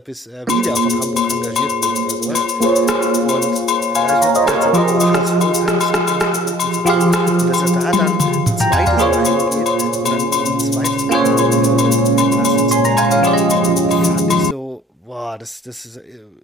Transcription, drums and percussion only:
0.49 high agogo, shaker
0.63 shaker
0.76 high agogo, shaker
0.90 shaker
1.02 shaker
1.16 high agogo, shaker
1.30 shaker
1.43 shaker
1.56 high agogo, shaker
1.70 shaker
1.83 high agogo, shaker
1.96 shaker
2.09 shaker
2.23 shaker
2.35 high agogo, shaker
2.49 shaker
2.62 high agogo, shaker
2.76 shaker
2.88 cross-stick, high agogo, shaker
3.02 shaker
3.14 shaker
3.29 high agogo, shaker
3.42 shaker
3.56 shaker
3.68 high agogo, shaker
3.82 shaker
3.95 high agogo, shaker
4.08 shaker
4.22 shaker
4.35 shaker
4.47 cross-stick, high agogo, shaker
4.61 shaker
4.74 high agogo, shaker
4.88 shaker
5.00 high agogo, shaker
5.14 cross-stick, shaker
5.27 shaker
5.41 high agogo, shaker
5.54 shaker
5.68 cross-stick, shaker
5.81 high agogo, shaker
5.94 cross-stick, shaker
6.07 high agogo, shaker
6.20 cross-stick, shaker
6.34 shaker
6.47 shaker
6.59 high agogo, shaker
6.74 shaker
6.87 high agogo, shaker
7.01 shaker
7.13 cross-stick, high agogo, shaker
7.27 shaker
7.39 shaker
7.53 high agogo, shaker
7.67 shaker
7.81 shaker
7.93 high tom, high agogo, shaker
8.07 shaker
8.20 mid tom, high agogo, shaker
8.33 shaker
8.46 mid tom, shaker
8.60 mid tom, shaker
8.72 floor tom, high agogo, shaker
8.86 floor tom, shaker
8.99 high agogo, shaker
9.13 shaker
9.25 high agogo, shaker
9.40 shaker
9.52 shaker
9.66 high agogo, shaker
9.80 shaker
9.93 shaker
10.05 high agogo, shaker
10.19 shaker
10.32 high agogo, shaker
10.46 shaker
10.60 shaker
10.72 shaker
10.84 high agogo, shaker
10.99 shaker
11.12 high agogo, shaker
11.25 shaker
11.38 high agogo, shaker
11.52 shaker
11.64 shaker
11.78 high agogo, shaker
11.92 shaker
12.05 shaker
12.18 high agogo, shaker
12.32 shaker
12.45 high agogo, shaker
12.58 shaker
12.72 shaker
12.85 shaker
12.97 high agogo, shaker
13.11 shaker
13.24 high agogo, shaker
13.38 shaker
13.50 high agogo, shaker
13.64 shaker
13.77 shaker
13.91 high agogo, shaker
14.04 shaker
14.18 shaker
14.30 high agogo, shaker
14.44 shaker

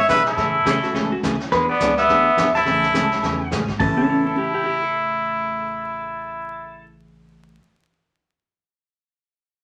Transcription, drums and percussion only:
0.09 kick, snare, hi-hat pedal
0.26 snare
0.37 brush sweep, kick, snare
0.66 kick, snare, hi-hat pedal
0.83 snare
0.95 brush sweep, kick, snare
1.23 kick, snare, hi-hat pedal
1.40 snare
1.52 brush sweep, kick, snare
1.80 kick, snare, hi-hat pedal
1.97 snare
2.09 brush sweep, kick, snare
2.37 kick, snare, hi-hat pedal
2.55 snare
2.66 brush sweep, kick, snare
2.83 snare
2.94 kick, snare, hi-hat pedal
3.11 snare
3.23 brush sweep, kick, snare
3.51 kick, snare, hi-hat pedal
3.68 kick, snare
3.80 kick, open hi-hat

